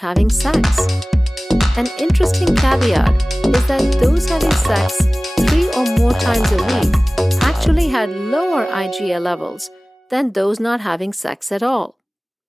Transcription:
0.16 F#1 F#4, kick
0.30 closed hi-hat
0.34 C#5
0.40 F#5, open hi-hat
0.54 F#1, closed hi-hat
0.65 kick, clap
0.78 F#2, closed hi-hat, high woodblock
0.89 open hi-hat
1.02 closed hi-hat
1.13 kick
1.26 closed hi-hat
1.37 open hi-hat
1.51 F#1, closed hi-hat
1.61 kick, clap
1.75 closed hi-hat
1.86 open hi-hat
1.99 closed hi-hat
2.10 kick
2.23 F#2, closed hi-hat
2.34 open hi-hat
2.47 F#1, closed hi-hat
2.58 kick, clap
2.71 F#2, open hi-hat, high woodblock
2.82 clap, open hi-hat
2.96 F#1, kick, closed hi-hat
3.07 kick, high woodblock
3.20 closed hi-hat
3.31 open hi-hat
3.44 A1, closed hi-hat
3.55 kick, clap
3.67 G#5, closed hi-hat
3.79 A1, open hi-hat
3.92 closed hi-hat
4.03 F#1, kick, shaker
4.17 closed hi-hat, shaker
4.28 open hi-hat
4.41 F#1, closed hi-hat, shaker
4.52 kick, clap, shaker
4.65 F#2, closed hi-hat, high woodblock, shaker
4.76 open hi-hat
4.89 closed hi-hat, shaker
5.00 kick, shaker
5.13 closed hi-hat, shaker
5.24 open hi-hat
5.38 F#1, closed hi-hat, shaker
5.48 kick, clap, shaker
5.62 closed hi-hat, shaker
5.73 open hi-hat
5.86 closed hi-hat, shaker
5.97 kick, shaker
6.10 F#2, closed hi-hat, shaker
6.21 open hi-hat
6.34 F#1, closed hi-hat, shaker
6.45 kick, clap, shaker
6.58 F#2, open hi-hat, high woodblock, shaker
6.69 clap, open hi-hat
6.83 E1, kick, closed hi-hat, shaker
6.93 kick, high woodblock, shaker
7.07 closed hi-hat, shaker
7.18 F#2, open hi-hat
7.31 closed hi-hat, shaker
7.42 A1, kick, clap, shaker
7.55 closed hi-hat, shaker
7.66 F#1 F#4, kick
7.74 C#5
7.80 shaker
8.06 F#5

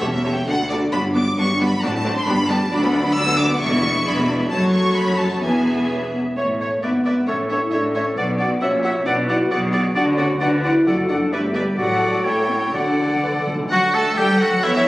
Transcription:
Already playing: A3
0.00 E1 E2 A3 C#4 G4 A4 C#5 E5
0.13 E5
0.25 A3 G4 A4 C#5
0.37 G5
0.47 D2 A3 D4 F#4 A4 D5 F#5
0.70 A3 F#4 A4 D5
0.92 G1 G2 F#3 B3 D4 F#4 D5 B5
1.15 B3 D4 F#4 D5 D6
1.37 G1 G2 B3 D4 F#4 D5 C#6
1.60 B3 D4 F#4 D5 B5
1.82 A1 A2 C4 D4 F#4 D5 A5
1.94 A5
2.04 C4 D4 F#4 D5
2.16 C6
2.27 G1 G2 G3 B3 D4 G4 D5 B5
2.48 B3 D4 G4 D5 A5
2.71 D2 F#3 D4 F#4 D5 B5
2.83 B3 D4 B4 F#5
2.94 D4 F#4 D5
3.05 B3 D4 B4 F#5
3.15 D2 D4 F#4 D5 E6
3.26 B3 D4 B4 F#5
3.38 D4 F#4 D5 D6
3.49 B3 D4 B4 F#5
3.60 E1 E2 G#3 D4 G#4 D5 E5 C#6
3.72 B3 E4 B4 E5
3.83 G#3 G#4 D5 E5
3.94 B3 E4 B4 E5
4.04 E1 E2 G#3 D4 G#4 D5 E5 B5
4.16 B3 E4 B4 E5
4.27 G#3 G#4 D5 E5
4.38 B3 E4 B4 E5
4.49 F#1 F#2 F#3 A3 C#4 F#4 A4 C#5 A5
4.72 C#6
4.96 B5
5.18 A5
5.42 E1 E2 B3 E4 G#4 B4 E5 G#5
5.89 C#4
6.13 B3
6.36 A1 A2 A3 C#5 E5
6.60 C#5 E5
6.82 G#1 G#2 B3 B4 D5 E5
7.05 B4 D5 E5
7.27 A1 A2 C#4 A4 C#5 E5
7.50 D4 A4 C#5 E5
7.62 E4
7.72 A1 A2 D4 A4 C#5 E5
7.95 C#4 A4 C#5 E5
8.17 B1 B2 B3 F#4 D5 F#5
8.39 F#4 D5 F#5
8.61 A#1 A#2 C#4 F#4 C#5 E5 F#5
8.84 F#4 E5 F#5
9.05 B1 B2 D4 F#4 B4 D5 F#5
9.28 E4 F#4 D5 F#5
9.39 F#4
9.51 B1 B2 F#4 G#4 D5 F#5
9.73 F#4 D5 F#5
9.95 D2 D3 D4 F#4 D5 F#5
10.17 C#4 F#4 D5 F#5
10.40 D2 D3 D4 F#4 B4 D5 F#5
10.63 E4 F#4 D5 F#5
10.87 F#1 F#2 F#4 A4 D5 F#5
11.09 D4 A4 D5 F#5
11.32 G1 G2 A3 G4 B4 D5 E5
11.54 G3 B4 D5 E5
11.77 A1 A2 F#3 F#4 A4 D5 F#5
12.24 A1 A2 A3 E4 A4 C#5 G5
12.50 C#4
12.74 D2 D3 D4 F#4 A4 D5 F#5
12.83 D3
12.91 D3
12.99 D3
13.07 D3
13.15 D3
13.23 D3 B4
13.31 D3
13.39 D3
13.47 D3 A4
13.55 D3
13.63 D3
13.71 D2 F#3 F#4 F#5
13.94 A3 A4 A5
14.17 G3 G4 A4 G5
14.39 F#3 F#4 F#5
14.62 E2 E3 E4 C#5 E5
14.74 E3 E4 E5

